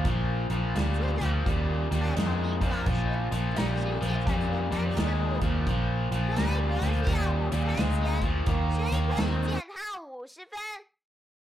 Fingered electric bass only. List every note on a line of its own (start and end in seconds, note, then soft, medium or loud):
0.05 0.47 A#1 loud
0.50 0.73 A#1 medium
0.75 1.17 D2 medium
1.21 1.44 D2 medium
1.46 1.87 D#2 medium
1.91 2.14 D#2 medium
2.17 2.83 F2 medium
2.87 3.28 A#1 medium
3.32 3.55 A#1 medium
3.57 3.98 A#1 medium
4.02 4.25 A#1 medium
4.27 4.68 F2 medium
4.72 4.95 F2 medium
4.97 5.38 D#2 medium
5.42 5.65 D#2 medium
5.67 6.08 A#1 medium
6.11 6.34 A#1 medium
6.37 6.78 D2 medium
6.82 7.05 D2 medium
7.07 7.48 D#2 medium
7.52 7.75 D#2 medium
7.78 8.43 D2 medium
8.47 8.88 D#2 medium
8.92 9.15 D#2 medium
9.17 9.58 D#2 medium